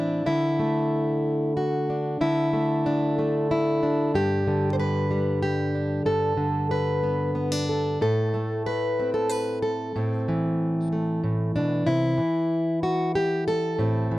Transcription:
Already playing: A2 E3 C4 D4 E4
0.26 D3 E4
0.59 A3
1.57 F#4
1.90 D4
2.21 D3 E4
2.53 A3
2.86 D4
3.19 A3
3.51 E4
3.83 D4
4.14 G2 G4
4.47 D3
4.73 C5
4.79 B4
5.11 G3
5.43 G4
5.75 D4
6.06 G2 A4
6.37 D3
6.71 B4
7.03 B3
7.35 B3
7.52 D4
7.69 A4
8.01 A2 A4
8.34 A3
8.66 B4
8.99 C4
9.14 A4
9.29 B4
9.62 A4
9.96 A2 C4
10.28 E3
10.92 A3
11.24 A2
11.56 B2 D4
11.87 C3 E4
12.18 E3
12.83 F#4
13.15 G4
13.48 A4
13.79 A2 C4
14.11 E3

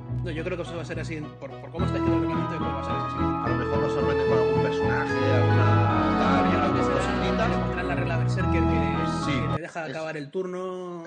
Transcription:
Already playing: B2 B3
0.01 E4
0.05 B1 B2 F#4
0.37 B3 F#4 E5
0.66 B3 F#4 E5
0.76 B2
0.80 B3
0.85 D#4
0.89 B2 F#4
0.94 B1
1.23 B3 F#4 D#5
1.50 B3 F#4 D#5
1.78 E1 E2 E3 B3 E4 G#4 E5 B5 E6
2.06 E1 E2 E3 B3 E4 G#4
2.33 E1 E2 E3 B3 D#4 E4 G#4 D#5 D#6
2.60 E1 E2 E3 C#4 E4 G#4 C#5 G#5 C#6
2.89 E1 E2 E3 C#4 D#4 E4 G#4 D#5 D#6
3.18 E1 E2 E3 C#4 E4 G#4 E5 E6
3.45 E1 E2 E3 C#4 E4 A4 A5 A6
3.49 A5
3.73 E1 E2 E3 C#4 E4 A4 B5
4.00 E1 E2 E3 C#4 E4 A4 C#6
4.27 E1 E2 E3 C#4 E4 A4 B5
4.54 E1 E2 E3 C#4 E4 A4 A5
4.82 E1 E2 E3 C#4 E4 A4 G#5
5.09 G#1 G#2 E3 B3 E4 G#4 B4 G#5 G#6
5.36 B3
5.49 F#4 F#5 F#6
5.62 E4 B4 E5 E6
5.90 F#1 F#2 A3 C#4 D#4 F#4 A4 D#5 F#5 D#6
6.18 C#4
6.31 G#3 C#4 C#5 C#6
6.44 E4 F#4 A4 E5 E6
6.71 B1 B2 F#3 B3 D#4 F#4 B4 D#5 D#6
7.00 F#4
7.27 F#3
7.55 B2 B3
7.83 C#3 F#3
8.11 B2 B3
8.39 E1 E2 E3 E4 E5 G#5 E6
8.66 E3 B3 E4 G#4 B4
8.93 E3 B3 D#4 E4 G#4 B4 D#5 D#6
9.21 E1 E2 E3 C#4 C#5 E5 C#6
9.49 E3 D#4 E4 G#4 C#5 D#5 D#6

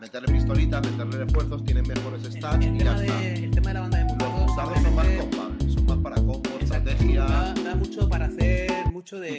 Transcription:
0.27 A2 G#3 B3 C#4 E4, kick, closed hi-hat
0.55 kick, closed hi-hat
0.73 closed hi-hat
0.83 snare, closed hi-hat
1.12 closed hi-hat
1.29 kick, closed hi-hat
1.40 closed hi-hat
1.68 kick, closed hi-hat
1.85 closed hi-hat
1.96 snare, closed hi-hat
2.24 closed hi-hat
2.41 closed hi-hat
2.51 A2 F#3 A3 C4 E4, kick, closed hi-hat
2.79 kick, closed hi-hat
2.97 closed hi-hat
3.08 snare, closed hi-hat
3.36 closed hi-hat
3.53 kick, closed hi-hat
3.64 closed hi-hat
3.92 F#5, kick, closed hi-hat
4.09 closed hi-hat
4.20 A5, snare, closed hi-hat
4.37 kick
4.48 C6, closed hi-hat
4.65 closed hi-hat
4.75 A1 G#3 B3 C#4 D4, kick, closed hi-hat, crash
4.84 E4
5.04 kick, closed hi-hat
5.21 closed hi-hat
5.32 snare, closed hi-hat
5.50 C#2
5.60 C#2, closed hi-hat
5.77 kick, closed hi-hat
5.88 E2, closed hi-hat
6.17 A2, kick, closed hi-hat
6.34 closed hi-hat
6.45 snare, closed hi-hat
6.61 C#2
6.72 F#1, closed hi-hat
6.90 G#1, closed hi-hat
6.99 A1 A3 C4 E4 F4, kick, closed hi-hat
7.08 F#4
7.28 A1, kick, closed hi-hat
7.46 closed hi-hat
7.56 snare, closed hi-hat
7.74 C2
7.84 closed hi-hat
8.01 A1, kick, closed hi-hat
8.12 A1, closed hi-hat
8.40 A2, kick, closed hi-hat
8.57 closed hi-hat
8.69 A5, snare, closed hi-hat
8.86 kick

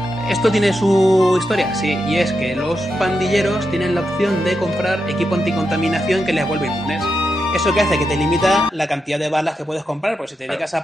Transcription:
Already playing: A#1 A#2 A#3 D4 F4
0.00 F5 A5
0.17 F5 A#5
0.50 D#5 G5
0.68 F5 A5
0.85 F5 A#5
1.19 A5 C6
1.37 A#5 D6
1.50 A#3 D4 G4 G5
1.54 G1 G2 A#3 D5 G5
1.88 D5 F5
2.23 C5 D#5
2.56 A#4 D5
2.74 C5 D#5
2.87 C4 D4 A4 F#5
2.92 F#1 F#2 C4 D5 F#5
3.25 C5 D#5
3.60 A4 D5
3.94 A#4 D5
4.24 A#3 D4 G4 C5
4.29 G1 G2 A#3 A4 C5
4.63 C5 D#5
4.96 A#4 D5
5.31 C5 D#5
5.48 D5 F5
5.66 D5 G5
5.83 D5 F5
5.99 C5 D#5
6.16 D5 F5
6.33 D5 G5
6.67 F5 A5
6.84 G5 A#5
6.98 A#3 D4 G4 D#6
7.02 D#2 D4 A#5 D#6
7.36 A#5 D6
7.70 A5 C6
8.05 G5 A#5
8.36 C4 D#4 A4 D6
8.40 A1 A2 D#4 A#5 D6

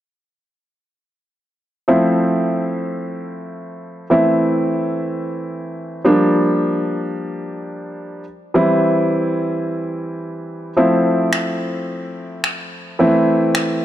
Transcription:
1.88 F3 A3 C4 E4
4.10 E3 A3 C4 E4
6.05 F3 G3 A#3 D4
8.54 E3 G3 C4 E4
10.77 F3 A3 C4 E4
11.33 finger snap
12.44 finger snap
12.99 E3 A3 C4 E4
13.55 finger snap

